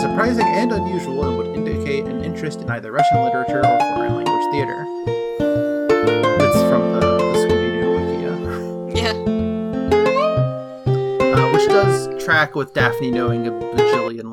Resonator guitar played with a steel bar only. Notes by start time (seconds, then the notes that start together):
Already playing: G#5
0.41 A5
2.99 F5
3.63 F5
3.80 G#5
4.26 A#5
5.89 A4
6.07 A#4
6.23 C5
6.40 D5
7.01 D5
7.19 C5
7.34 A4
7.49 A4
9.91 G#4
10.06 C5
10.22 D#5
11.20 C5
11.37 A#4
11.54 G#4
11.70 G4
13.78 G#4
13.93 C5